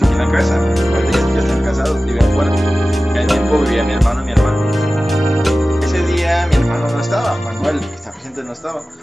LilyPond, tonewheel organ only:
<<
  \new Staff \with { instrumentName = "Tonewheel organ" } { \time 6/8 \key ees \major \tempo 4. = 55 << { r8 d''8 c''4 r8 g'8 | aes'2~ aes'8 r8 | r8 c''8 bes'4 r8 c''8 | d''2~ d''8 r8 | } \\ { r4 <fes' g'>4. r8 | c'2~ c'8 r8 | r4 <ees' g'>4. r8 | <f' bes'>2~ <f' bes'>8 r8 | } >> }
  \new Staff \with { instrumentName = "Tonewheel organ" } { \time 6/8 \key ees \major <f g bes>4. <e bes d'>8 r4 | <aes ees' g'>4. r4. | <ees bes c'>4. r8 <aes bes c'>8 r8 | <f bes d'>4. <f bes d'>8 r4 | }
>>